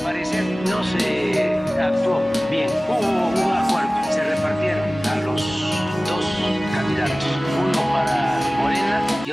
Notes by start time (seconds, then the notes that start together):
Already playing: D#3 F#3 B3 B4
0.00 A#1 D#4
0.32 F#3, floor tom, tambourine
0.66 B1 A#4, tambourine
0.83 floor tom
1.00 D#4, snare, tambourine
1.33 G#1 A#4 D#5, kick, tambourine
1.67 A#1 A#2 G3 C#4 C#5, kick, floor tom, tambourine
2.01 G4
2.18 A#1
2.34 A#4, snare, tambourine
2.68 G1 G4 D#5, kick, floor tom, tambourine
3.02 A#3 E5, floor tom, tambourine
3.35 A#1 A#4 G5, tambourine
3.52 floor tom
3.69 G#5, snare, tambourine
4.03 G1 A#4 D#5, tambourine
4.37 G#1 G#2 G#3 F#4 B4, kick, floor tom, tambourine
4.70 D#4
4.87 G#1
5.04 G#4, snare, tambourine
5.38 F#1 D#4, kick, floor tom, tambourine
5.72 F#3, floor tom, tambourine
6.05 G#1 G#4, tambourine
6.22 floor tom
6.39 D#4, high tom
6.73 B1 G#4, mid tom
6.90 floor tom
7.06 C#2 C#3 G#3 B3 E4 E5, kick, floor tom, tambourine
7.39 B3 E4
7.44 G#3
7.57 C#2
7.73 C#3 G#3 B3 E4 B4 G#5, snare, tambourine
8.06 B1 B3 E4, kick, floor tom, tambourine
8.11 G#3
8.40 C#3 G#3 B3 G#5, floor tom, tambourine
8.45 E4
8.74 C#2 B3 E4 B4, tambourine
8.78 G#3
8.91 floor tom
9.08 C#3 G#3 B3 E4 E5, snare, tambourine